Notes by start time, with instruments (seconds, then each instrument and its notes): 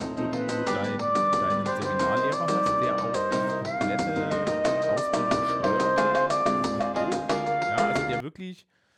Already playing: nylon-string guitar F3 C4 D#4, cavaquinho A4 C5 D#5
0.00 fretless electric bass A1, nylon-string guitar A2, pandeiro, maracas, surdo
0.17 nylon-string guitar F3 C4 D#4, cavaquinho A4 C5 D#5, pandeiro, maracas
0.32 cavaquinho F4 A4 C5 D#5, flute B4, pandeiro, surdo
0.48 fretless electric bass A1, cavaquinho A4 C5 D#5, pandeiro, maracas, surdo
0.66 fretless electric bass G1, nylon-string guitar G2 G3 B3 D4, cavaquinho D4 G4 B4 D5, pandeiro, maracas, surdo
0.83 cavaquinho G4 B4 D5, pandeiro, maracas
0.99 flute D5, muted cavaquinho stroke, pandeiro
1.15 fretless electric bass G1, nylon-string guitar G3 B3 D4, pandeiro, maracas, surdo
1.33 fretless electric bass D2, nylon-string guitar D3, pandeiro, maracas, surdo
1.50 nylon-string guitar G3 B3 D4, cavaquinho G4 B4 D5, pandeiro, maracas
1.65 cavaquinho D4 G4 B4 D5, flute C5, pandeiro, maracas
1.81 fretless electric bass D2, nylon-string guitar G3 A#3 D#4, cavaquinho G4 B4 D5, flute C5, pandeiro, maracas, surdo
1.99 fretless electric bass C2, nylon-string guitar C3, cavaquinho D#4 A#4 C5 D#5, pandeiro, maracas, surdo
2.16 cavaquinho A#4 C5 D#5, pandeiro, maracas
2.32 flute D5, muted cavaquinho stroke, pandeiro, maracas
2.47 nylon-string guitar G3 A#3 D#4, cavaquinho A#4 C5, pandeiro, maracas, surdo
2.66 fretless electric bass C2, nylon-string guitar G2, pandeiro, maracas, surdo
2.82 nylon-string guitar G3 A#3 D#4, cavaquinho A#4 C5 D#5, pandeiro, maracas
2.97 cavaquinho D#4 A#4 C5 D#5, pandeiro, surdo
3.13 fretless electric bass G2, cavaquinho A#4 C5 D#5, flute C5, pandeiro, maracas, surdo
3.31 fretless electric bass C2, nylon-string guitar C3 G3 A#3 D#4, cavaquinho D#4 A#4 C5 D#5, pandeiro, maracas, surdo
3.48 cavaquinho A#4 C5 D#5, pandeiro, maracas
3.64 flute F5, muted cavaquinho stroke, pandeiro
3.80 fretless electric bass C2, nylon-string guitar G3 A#3 D#4, pandeiro, tamborim, maracas, surdo
3.98 nylon-string guitar G2, fretless electric bass G2, surdo, pandeiro, maracas
4.15 nylon-string guitar G3 A#3 D#4, cavaquinho A#4 C5 D#5, surdo, pandeiro, maracas
4.30 cavaquinho D#4 A#4 C5 D#5, flute D#5, pandeiro, maracas, surdo
4.46 fretless electric bass G2, nylon-string guitar G3 A#3 D#4, cavaquinho A#4 C5 D#5, pandeiro, maracas, surdo
4.64 fretless electric bass C2, nylon-string guitar C3, cavaquinho D#4 A#4 C5 D#5, pandeiro, tamborim, maracas, surdo
4.81 cavaquinho A#4 C5 D#5, pandeiro, maracas
4.96 flute D5, muted cavaquinho stroke, pandeiro, maracas
5.12 nylon-string guitar G3 A#3 D#4, cavaquinho A#4 C5, pandeiro, tamborim, maracas, surdo
5.30 fretless electric bass C2, nylon-string guitar G2, pandeiro, tamborim, maracas, surdo
5.48 cavaquinho A#4 C5 D#5, pandeiro, maracas
5.63 nylon-string guitar G3 A#3 D#4, cavaquinho D#4 A#4 C5 D#5, flute C5, pandeiro, tamborim, surdo
5.78 fretless electric bass C2, cavaquinho A#4 C5 D#5, pandeiro, maracas, surdo
5.96 fretless electric bass D2, nylon-string guitar D3 G#3 C4 F4, cavaquinho D4 G#4 C5 F5, pandeiro, tamborim, maracas, surdo
6.13 cavaquinho G#4 C5 F5, pandeiro, tamborim, maracas
6.29 flute D5, muted cavaquinho stroke, pandeiro, tamborim, maracas
6.45 fretless electric bass D2, nylon-string guitar G#3 C4 F4, pandeiro, tamborim, maracas, surdo
6.63 fretless electric bass G#2, nylon-string guitar D3, pandeiro, maracas, surdo
6.79 cavaquinho G#4 C5 F5, pandeiro, tamborim, maracas
6.94 nylon-string guitar G#3 C4 F4, cavaquinho D4 G#4 C5 F5, flute D#5, pandeiro
7.10 fretless electric bass D2, cavaquinho G#4 C5 F5, pandeiro, maracas, surdo
7.28 fretless electric bass D2, nylon-string guitar D3 G#3 A#3 F4, cavaquinho G#4 A#4 D5 F5, flute F5, pandeiro, tamborim, maracas, surdo
7.45 cavaquinho A#4 D5 F5, pandeiro, maracas
7.60 muted cavaquinho stroke, pandeiro
7.76 nylon-string guitar G#3 A#3 F4, cavaquinho A#4 D5 F5, pandeiro, tamborim, maracas, surdo
7.96 fretless electric bass D2, nylon-string guitar D3, pandeiro, tamborim, maracas, surdo
8.11 cavaquinho A#4 D5 F5, pandeiro, maracas